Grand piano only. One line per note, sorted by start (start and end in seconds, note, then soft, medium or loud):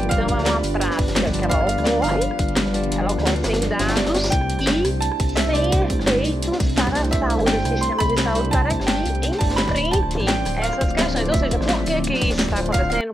0.00 0.11 G5 loud
0.09 0.46 F5 loud
0.44 1.29 D5 medium
1.49 1.65 F5 loud
1.67 1.86 F5 medium
1.84 2.03 D5 medium
2.02 4.02 F5 loud
3.95 4.32 D5 medium
4.30 4.80 G5 loud
5.01 5.38 A5 loud
5.36 5.54 E5 loud
5.53 6.55 D5 loud
7.11 7.44 E5 loud
7.46 7.83 G5 loud
7.81 8.00 C6 loud
7.99 8.54 B5 loud
8.51 8.88 A5 loud
8.86 9.41 G5 loud
9.39 9.58 A5 loud
9.56 9.93 B5 loud
9.91 10.29 A5 loud
10.26 10.64 G5 loud
10.62 11.12 F5 loud
11.32 11.99 E5 medium
12.72 12.88 F5 loud
12.90 13.01 F5 loud